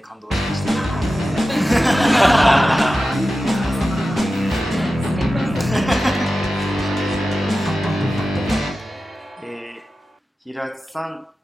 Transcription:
0.31 0.46 G1 medium
0.31 0.48 G2 medium
0.31 0.48 D3 loud
0.31 0.48 G3 medium
0.31 kick loud
0.31 open hi-hat medium
0.48 0.64 G1 medium
0.48 0.65 G2 medium
0.48 0.65 D3 medium
0.65 0.81 G2 medium
0.65 0.82 G2 medium
0.65 0.82 D3 medium
0.65 snare loud
0.65 open hi-hat medium
0.83 0.99 G1 medium
0.83 0.99 G2 medium
0.83 1.00 D3 medium
0.83 kick loud
1.01 1.32 E1 medium
1.01 1.17 G2 medium
1.01 1.17 D3 medium
1.01 kick loud
1.01 open hi-hat medium
1.19 1.34 G2 medium
1.19 1.35 D3 medium
1.36 1.67 D2 medium
1.36 1.52 G2 medium
1.36 1.52 D3 medium
1.36 snare loud
1.36 open hi-hat medium
1.53 1.69 G2 medium
1.53 1.69 D3 medium
1.70 1.87 G1 loud
1.70 1.87 G2 medium
1.70 1.87 D3 medium
1.70 kick loud
1.70 open hi-hat medium
1.88 2.04 G1 medium
1.88 2.04 G2 medium
1.88 2.05 D3 medium
2.05 2.21 G2 medium
2.05 2.22 D3 medium
2.05 snare loud
2.05 open hi-hat medium
2.22 2.40 G1 medium
2.22 2.39 G2 medium
2.22 2.40 D3 medium
2.22 kick medium
2.41 2.72 E1 medium
2.41 2.57 G2 medium
2.41 2.57 D3 medium
2.41 kick loud
2.41 open hi-hat medium
2.58 2.74 G2 medium
2.58 2.75 D3 medium
2.76 2.92 D2 medium
2.76 2.92 G2 medium
2.76 2.92 D3 medium
2.76 snare loud
2.76 open hi-hat medium
2.93 3.09 C2 medium
2.93 3.10 C3 loud
2.93 3.10 G3 loud
2.93 3.10 C4 loud
2.93 kick loud
3.11 3.27 C2 medium
3.11 3.27 C3 medium
3.11 3.27 G3 medium
3.11 open hi-hat medium
3.28 3.44 C2 medium
3.28 3.44 C3 medium
3.28 3.45 G3 medium
3.45 3.61 C3 medium
3.45 3.62 C3 medium
3.45 3.62 G3 medium
3.45 snare loud
3.45 open hi-hat medium
3.63 3.79 C2 medium
3.63 3.79 C3 medium
3.63 3.79 G3 medium
3.63 kick medium
3.80 4.11 A1 medium
3.80 3.96 C3 medium
3.80 3.97 G3 medium
3.80 kick loud
3.80 open hi-hat medium
3.97 4.14 C3 medium
3.97 4.14 G3 medium
4.15 4.46 G2 medium
4.15 4.31 C3 medium
4.15 4.31 G3 medium
4.15 snare loud
4.15 open hi-hat medium
4.32 4.49 C3 medium
4.32 4.49 G3 loud
4.50 4.66 E1 medium
4.50 4.66 E2 medium
4.50 4.67 B2 medium
4.50 4.66 E3 medium
4.50 4.67 G3 medium
4.50 4.67 B3 loud
4.50 kick loud
4.50 snare medium
4.68 4.83 E1 medium
4.68 4.84 E2 medium
4.68 4.84 B2 medium
4.68 4.84 E3 medium
4.68 4.84 G3 medium
4.68 snare medium
4.85 5.01 E2 medium
4.85 5.00 E2 medium
4.85 5.01 B2 medium
4.85 5.01 E3 medium
4.85 5.01 G3 medium
5.03 5.18 E1 medium
5.03 5.19 E2 medium
5.03 5.19 B2 medium
5.03 5.18 E3 medium
5.03 5.19 G3 medium
5.03 high tom medium
5.20 5.51 D2 medium
5.20 5.37 E2 medium
5.20 5.37 B2 medium
5.20 5.36 E3 medium
5.20 5.36 G3 medium
5.20 kick loud
5.20 mid tom medium
5.37 5.54 E2 medium
5.37 5.54 B2 medium
5.37 5.53 E3 medium
5.37 5.53 G3 medium
5.55 5.86 B1 medium
5.55 5.71 E2 medium
5.55 5.71 B2 medium
5.55 5.71 E3 medium
5.55 5.71 G3 medium
5.55 floor tom loud
5.73 5.89 E2 medium
5.73 5.89 B2 medium
5.73 5.89 E3 medium
5.73 5.89 G3 medium
5.73 floor tom medium
5.89 8.42 G1 loud
5.89 8.46 G2 loud
5.89 8.47 D3 medium
5.89 8.48 G3 medium
5.89 8.50 B3 loud
5.89 8.50 D4 loud
5.89 kick loud
5.89 crash medium
6.09 kick medium
6.09 crash soft
6.26 crash soft
6.44 kick medium
6.44 crash soft
6.62 crash soft
6.78 kick medium
6.78 crash soft
6.97 crash medium
7.13 kick medium
7.13 crash soft
7.31 crash soft
7.49 snare medium
7.65 high tom loud
7.84 high tom loud
8.01 mid tom medium
8.18 mid tom medium
8.35 floor tom loud
8.47 8.64 G1 loud
8.47 8.64 G2 loud
8.47 8.64 D3 loud
8.47 8.65 G3 medium
8.47 8.65 B3 medium
8.47 8.66 D4 loud
8.47 kick loud
8.47 snare loud
8.47 crash loud

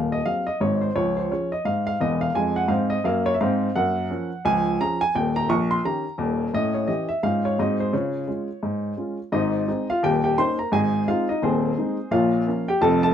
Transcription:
0.00 0.19 D#1 medium
0.00 0.19 D#2 medium
0.00 0.12 F5 medium
0.12 0.26 D#5 medium
0.25 0.45 F#3 soft
0.25 0.44 C4 soft
0.25 0.45 G#4 soft
0.25 0.47 F5 loud
0.47 0.60 D#5 medium
0.60 0.88 G#1 medium
0.60 0.89 G#2 medium
0.60 0.82 C#5 medium
0.81 0.95 C5 medium
0.96 1.25 C#2 medium
0.96 1.16 F3 medium
0.96 1.16 C#5 medium
1.17 1.30 C5 medium
1.31 1.50 F3 soft
1.31 1.50 C#4 medium
1.31 1.51 G#4 soft
1.31 1.52 C#5 medium
1.52 1.65 D#5 medium
1.65 1.95 G#2 medium
1.65 1.85 F5 loud
1.87 2.00 F5 loud
2.01 2.28 E1 medium
2.01 2.28 E2 medium
2.01 2.21 D#5 medium
2.21 2.35 F5 loud
2.34 2.62 F2 medium
2.34 2.64 G#3 medium
2.34 2.56 G#5 medium
2.56 2.70 F#5 medium
2.68 2.97 G#2 medium
2.68 2.98 C4 medium
2.68 2.90 F5 medium
2.90 3.04 D#5 medium
3.04 3.32 F#2 medium
3.04 3.33 A#3 medium
3.04 3.26 F5 loud
3.26 3.34 C#5 loud
3.34 3.39 E5 medium
3.41 3.68 G#2 medium
3.41 3.69 C4 medium
3.41 3.75 F5 medium
3.76 4.05 F#2 medium
3.76 3.96 A#3 medium
3.76 4.44 F#5 loud
4.10 4.29 F3 soft
4.10 4.29 C#4 medium
4.10 4.29 A#4 medium
4.45 4.74 C#2 medium
4.45 4.65 F3 medium
4.45 4.79 G#5 loud
4.80 4.99 F3 medium
4.80 4.99 C#4 medium
4.80 5.00 G#4 medium
4.80 5.01 A#5 loud
5.01 5.14 G#5 loud
5.15 5.42 D#1 medium
5.15 5.42 D#2 medium
5.15 5.36 G5 medium
5.36 5.49 A#5 loud
5.49 5.77 A#1 medium
5.49 5.70 C#6 loud
5.71 5.84 C6 loud
5.85 6.03 D#3 soft
5.85 6.04 C#4 medium
5.85 6.03 G4 medium
5.85 6.19 A#5 medium
6.18 6.46 D#1 medium
6.18 6.46 D#2 medium
6.54 6.83 A2 medium
6.54 6.74 C#4 medium
6.54 6.75 D#5 medium
6.74 6.88 C#5 medium
6.87 7.07 E3 medium
6.87 7.07 C#4 soft
6.87 7.07 G4 medium
6.87 7.09 D#5 medium
7.09 7.22 E5 medium
7.23 7.53 G#2 medium
7.23 7.42 G#3 soft
7.23 7.42 C#4 soft
7.23 7.43 F4 soft
7.23 7.44 F5 loud
7.45 7.58 C#5 medium
7.59 7.88 G#2 medium
7.59 7.78 G#3 soft
7.59 7.79 C4 medium
7.59 7.79 F#4 soft
7.59 7.80 D#5 medium
7.80 7.93 C5 medium
7.93 8.22 C#3 medium
7.93 8.14 F4 soft
7.93 9.19 C#5 medium
8.28 8.47 G#3 soft
8.28 8.47 C#4 soft
8.28 8.47 F4 soft
8.63 8.92 G#2 medium
8.97 9.16 G#3 soft
8.97 9.17 C#4 soft
8.97 9.17 F4 soft
9.32 9.62 G#1 medium
9.32 9.62 G#2 medium
9.32 9.67 D#4 medium
9.32 9.85 C5 medium
9.32 9.88 D#5 medium
9.68 9.87 G#3 soft
9.68 9.87 C4 medium
9.68 9.87 D#4 medium
9.90 10.02 F4 medium
9.90 10.03 F5 loud
10.03 10.32 D#1 medium
10.03 10.32 D#2 medium
10.03 10.23 G4 medium
10.03 10.22 G5 loud
10.24 10.37 G4 medium
10.24 10.37 G5 medium
10.38 10.56 A#3 medium
10.38 10.57 C#4 soft
10.38 10.57 D#4 medium
10.38 10.58 C5 medium
10.38 10.58 C6 loud
10.59 10.72 A#4 medium
10.59 10.72 A#5 medium
10.72 11.02 G#1 medium
10.72 11.01 G#2 medium
10.72 11.05 G#4 medium
10.72 11.05 D#5 medium
10.72 11.07 G#5 loud
11.08 11.27 G#3 medium
11.08 11.27 C4 medium
11.08 11.27 D#4 medium
11.08 11.28 F4 medium
11.08 11.28 F5 loud
11.29 11.42 D#4 medium
11.29 11.42 D#5 medium
11.42 11.72 D#1 medium
11.42 11.72 D#2 medium
11.42 11.76 C4 medium
11.42 12.08 G#4 medium
11.42 12.12 C5 medium
11.77 11.96 G#3 medium
11.77 11.96 C4 soft
11.77 11.97 D#4 medium
12.11 12.41 A#1 medium
12.11 12.41 A#2 medium
12.11 12.64 F4 medium
12.11 12.64 C#5 medium
12.11 12.67 F5 loud
12.47 12.66 F3 soft
12.47 12.66 A#3 medium
12.47 12.66 C#4 medium
12.68 12.81 G4 medium
12.68 12.81 G5 medium
12.81 13.11 F1 medium
12.81 13.11 F2 loud
12.81 13.01 A4 medium
12.81 13.02 A5 loud
13.03 13.13 A4 medium
13.03 13.13 A5 loud

